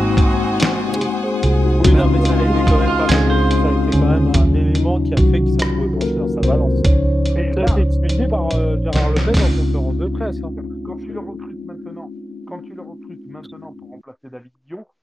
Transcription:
0.00 1.02 G#1 loud
0.00 0.24 G#3 medium
0.00 0.24 A#3 medium
0.00 0.25 C4 medium
0.00 1.39 C4 medium
0.00 0.26 D#4 medium
0.00 1.39 D#4 medium
0.00 0.26 F#4 loud
0.00 1.39 F#4 medium
0.00 1.82 C5 medium
0.00 1.82 F#5 medium
0.00 1.82 G#5 medium
0.00 4.31 D#6 medium
0.17 kick medium
0.17 closed hi-hat soft
0.60 snare loud
0.60 closed hi-hat medium
1.01 1.39 F#1 medium
1.01 closed hi-hat medium
1.24 1.43 G#4 medium
1.24 1.43 C5 medium
1.43 1.81 C2 loud
1.43 1.64 F4 medium
1.43 1.63 G#4 medium
1.43 closed hi-hat soft
1.65 1.86 D#4 medium
1.65 2.04 F#4 medium
1.84 3.06 C#2 loud
1.84 2.74 G#3 loud
1.84 3.89 G#3 medium
1.84 3.89 C4 medium
1.84 2.75 C4 medium
1.84 2.75 C#4 medium
1.84 2.76 D#4 medium
1.84 3.89 F4 medium
1.84 4.33 C5 medium
1.84 4.33 F5 medium
1.84 4.33 C6 medium
1.84 kick loud
1.84 closed hi-hat medium
1.88 2.76 F4 loud
2.25 closed hi-hat medium
2.67 kick medium
2.67 closed hi-hat soft
2.88 3.08 F4 medium
3.09 3.89 C#2 loud
3.09 3.99 G#3 medium
3.09 4.00 C4 medium
3.09 3.92 C#4 medium
3.09 4.01 D#4 medium
3.09 3.29 G#4 medium
3.09 snare loud
3.09 closed hi-hat medium
3.13 4.02 G#4 loud
3.30 4.30 C5 medium
3.51 closed hi-hat medium
3.92 4.31 D2 medium
3.92 4.73 C#3 medium
3.92 4.34 C#4 medium
3.92 closed hi-hat soft
4.34 5.14 D#2 medium
4.34 5.19 F#3 soft
4.34 5.59 C#4 soft
4.34 5.60 F4 medium
4.34 kick loud
4.34 closed hi-hat medium
4.75 5.16 D#3 medium
4.75 5.20 D#4 medium
4.75 closed hi-hat soft
5.17 6.39 C2 medium
5.17 5.59 F#3 medium
5.17 5.97 F#4 medium
5.17 kick medium
5.17 closed hi-hat soft
5.59 5.97 F#3 soft
5.59 5.97 C#4 soft
5.59 5.98 F4 soft
5.59 cross-stick loud
5.59 closed hi-hat medium
5.94 6.01 A4 medium
6.01 6.41 A#3 medium
6.01 6.44 A#4 medium
6.01 closed hi-hat soft
6.42 6.80 C2 medium
6.42 6.82 C4 medium
6.42 6.82 C5 medium
6.42 closed hi-hat soft
6.85 7.64 C#2 medium
6.85 7.41 F3 soft
6.85 8.90 C#4 medium
6.85 7.41 D#4 soft
6.85 7.41 C5 soft
6.85 8.90 C#5 medium
6.85 kick loud
6.85 closed hi-hat medium
7.26 closed hi-hat soft
7.67 8.47 C#2 medium
7.67 kick medium
7.67 closed hi-hat soft
8.09 8.48 F3 soft
8.09 8.48 D#4 soft
8.09 8.48 C5 soft
8.09 closed hi-hat medium
8.51 8.89 A#1 medium
8.51 closed hi-hat soft
8.93 9.31 C2 medium
8.93 snare medium
8.93 closed hi-hat soft
9.17 snare medium
9.25 13.26 G#3 medium
9.30 13.28 C4 medium
9.34 13.31 C#2 medium
9.34 13.31 C#4 medium
9.34 kick medium
9.34 snare medium
9.34 open hi-hat medium
9.40 13.33 D#4 medium
9.44 13.35 F4 medium

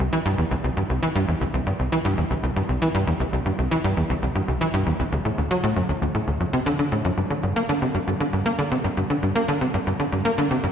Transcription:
0.13 0.19 E3 loud
0.26 0.35 G2 loud
0.38 0.45 E2 medium
0.51 0.55 C2 medium
0.64 0.71 C2 medium
0.77 0.83 G2 medium
0.90 1.00 C2 medium
1.03 1.09 E3 loud
1.15 1.25 G2 loud
1.28 1.35 E2 medium
1.41 1.45 C2 medium
1.54 1.60 C2 medium
1.67 1.73 G2 medium
1.79 1.89 C2 medium
1.92 1.99 E3 loud
2.05 2.15 G2 loud
2.18 2.24 E2 medium
2.31 2.35 C2 medium
2.43 2.50 C2 medium
2.56 2.63 G2 medium
2.69 2.79 C2 medium
2.82 2.88 E3 loud
2.95 3.04 G2 loud
3.07 3.14 E2 medium
3.20 3.24 C2 medium
3.33 3.40 C2 medium
3.46 3.52 G2 medium
3.59 3.69 C2 medium
3.71 3.78 E3 loud
3.84 3.94 G2 loud
3.97 4.04 E2 medium
4.10 4.14 C2 medium
4.23 4.29 C2 medium
4.35 4.42 G2 medium
4.48 4.58 C2 medium
4.61 4.68 E3 loud
4.74 4.84 G2 loud
4.87 4.93 E2 medium
5.00 5.04 C2 medium
5.12 5.19 D2 medium
5.25 5.32 A2 medium
5.38 5.48 D2 medium
5.51 5.58 F#3 loud
5.64 5.74 A2 loud
5.76 5.83 F#2 medium
5.89 5.93 D2 medium
6.02 6.09 D2 medium
6.15 6.21 A2 medium
6.28 6.38 D2 medium
6.40 6.45 F#2 medium
6.53 6.60 C3 loud
6.66 6.73 D3 loud
6.79 6.86 D3 medium
6.92 7.02 A2 medium
7.05 7.11 F#2 medium
7.17 7.24 G2 medium
7.30 7.37 D3 medium
7.43 7.53 G2 medium
7.56 7.63 A#3 medium
7.69 7.79 D3 loud
7.82 7.89 C3 medium
7.95 7.99 G2 medium
8.08 8.14 G2 medium
8.20 8.27 D3 medium
8.33 8.43 G2 medium
8.46 8.52 A#3 medium
8.59 8.69 D3 medium
8.72 8.78 C3 medium
8.84 8.88 G2 medium
8.97 9.04 G2 medium
9.10 9.17 D3 medium
9.23 9.33 G2 medium
9.36 9.42 A#3 medium
9.48 9.58 D3 loud
9.61 9.68 C3 medium
9.74 9.78 G2 medium
9.87 9.94 G2 medium
10.00 10.06 D3 medium
10.12 10.22 G2 medium
10.25 10.32 A#3 medium
10.38 10.48 D3 loud
10.51 10.58 C3 medium
10.64 10.68 G2 medium

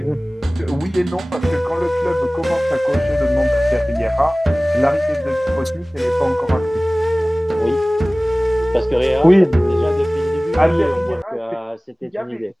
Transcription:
0.00 0.28 A1 medium
0.00 1.54 A2 medium
0.00 0.41 A4 medium
0.43 1.29 E2 medium
0.43 riq medium
0.43 frame drum medium
0.56 riq medium
0.68 riq medium
0.80 riq medium
0.94 riq medium
1.07 riq medium
1.19 riq medium
1.32 riq medium
1.42 2.72 E2 medium
1.42 2.40 B4 loud
1.42 frame drum medium
2.43 2.96 C5 medium
2.43 frame drum medium
2.94 4.24 B1 medium
2.94 3.97 D5 loud
2.94 frame drum medium
3.96 4.47 E5 medium
4.45 5.32 E2 medium
4.45 5.15 D5 loud
4.45 frame drum medium
5.15 5.23 D5 medium
5.21 5.71 C5 medium
5.47 6.33 E2 medium
5.47 frame drum medium
5.98 6.50 B4 medium
6.49 7.78 E2 loud
6.49 7.49 A4 loud
6.49 frame drum medium
7.49 7.61 A4 medium
7.49 frame drum medium
7.61 8.01 G#4 medium
8.00 9.29 B1 medium
8.00 8.07 A4 medium
8.00 frame drum medium
8.06 8.14 G#4 medium
8.13 9.01 A4 loud
9.02 9.45 A4 medium
9.45 9.55 A4 medium
9.53 10.39 E2 medium
9.53 10.06 G#4 medium
9.53 frame drum medium
10.05 10.55 A4 medium
10.54 11.22 E2 medium
10.54 11.22 B4 medium
10.54 frame drum medium

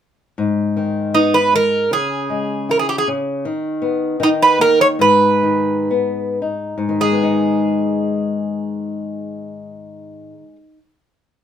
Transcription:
0.38 1.88 G#2 medium
0.77 1.14 D#3 soft
1.14 1.52 B3 soft
1.14 1.35 D#4 medium
1.34 1.54 B4 medium
1.53 1.90 G#3 soft
1.53 1.90 A#4 medium
1.91 3.06 C#3 medium
1.91 2.68 G#4 medium
2.30 2.67 G#3 soft
2.69 3.06 E4 soft
2.69 2.79 A#4 medium
2.79 2.89 G#4 medium
2.89 2.98 G4 medium
2.98 3.07 G#4 medium
3.08 3.44 C#3 medium
3.45 4.18 D#3 medium
3.82 4.19 B3 soft
4.20 4.97 D#3 medium
4.20 4.28 D#4 medium
4.42 4.59 B4 medium
4.59 4.98 A#3 soft
4.59 4.79 A#4 medium
4.81 4.86 C#5 medium
4.99 6.76 G#2 medium
4.99 6.39 B4 medium
5.43 5.89 D#3 soft
5.91 6.41 B3 soft
6.42 6.98 D#4 soft
6.78 10.32 G#2 soft
6.89 10.43 D#3 soft
7.00 10.55 G#3 soft
7.00 10.56 G#4 medium
7.12 10.66 B3 soft
7.23 10.77 D#4 medium

